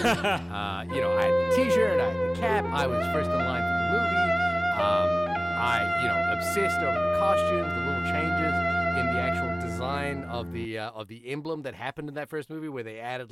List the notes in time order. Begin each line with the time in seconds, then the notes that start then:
Already playing: F2 F4
0.34 F2
0.89 C5
2.49 G#4
2.65 A#4
2.79 C5
2.91 D#5
3.02 F5
3.14 D#5
3.28 D#5
3.40 F5
3.53 F5
4.79 D#5
5.28 G#5
5.36 F5
6.00 F2
6.46 F5
6.96 D#5
7.63 F5